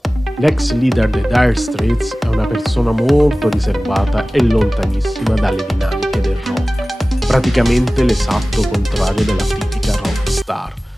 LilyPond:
<<
  \new Staff \with { instrumentName = "Synth arpeggio sound" } { \time 4/4 \key c \minor \tempo 4 = 138 r16 c'16 g'16 c'16 c'16 d'16 ees'16 r16 g'16 c''16 g'16 c''16 c'16 r16 ees'16 d'16 | g'16 c''16 g'16 c''16 r16 c''16 ees'16 ees'16 g'16 ees'16 r16 c''16 g'16 c''16 ees'16 ees'16 | r16 b16 b'16 b16 b16 d'16 g'16 r16 b'16 d''16 b'16 d''16 b16 r16 g'16 d'16 | b'16 d''16 b'16 d''16 r16 d''16 g'16 g'16 b'16 g'16 r16 b16 b16 g''16 d''16 g''16 |
r16 c'16 aes'16 c'16 c'16 f'16 g'16 r16 aes'16 c''16 aes'16 c''16 c'16 r16 g'16 f'16 | aes'16 c''16 aes'16 c''16 r16 c''16 g'16 g'16 aes'16 g'16 r16 c''16 aes'16 c''16 g'16 g'16 | }
  \new Staff \with { instrumentName = "Analog synth bass" } { \clef bass \time 4/4 \key c \minor r1 | r1 | r1 | r1 |
r8 f,,8 r8 f,,8 r8 f,,8 r8 f,,8 | r8 f,,8 r8 f,,8 r8 f,,8 r8 f,,8 | }
  \new DrumStaff \with { instrumentName = "Drums" } \drummode { \time 4/4 bd16 hh8 hh16 bd16 hh8 hh16 bd16 hh16 bd16 hh16 bd16 hh8 hh16 | bd16 hh8 hh16 bd16 hh8 hh16 <hh bd>16 hh8 hh16 <hh bd>16 hh8 hh16 | <hh bd>16 hh8 hh16 <hh bd>16 hh8 hh16 <hh bd>16 hh16 bd16 hh16 <hh bd>16 hh8 hh16 | <hh bd>16 hh8 hh16 <hh bd>16 hh8 hh16 <hh bd>16 hh8 hh16 <hh bd>16 hh8 hh16 |
<hh bd>16 hh16 hho16 hh16 <hh bd sn>16 hh16 hho16 hh16 <hh bd>16 hh16 <hho bd>16 <hh sn>16 <hh bd sn>16 hh16 hho16 hh16 | <hh bd>16 hh16 hho16 hh16 <hh bd sn>16 hh16 hho16 hh16 <hh bd>16 hh16 hho16 hh16 <hh bd sn>16 hh16 hho16 hh16 | }
>>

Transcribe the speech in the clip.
L'ex leader dei Dire Straits è una persona molto riservata e lontanissima dalle dinamiche del rock, praticamente l'esatto contrario della tipica rock star.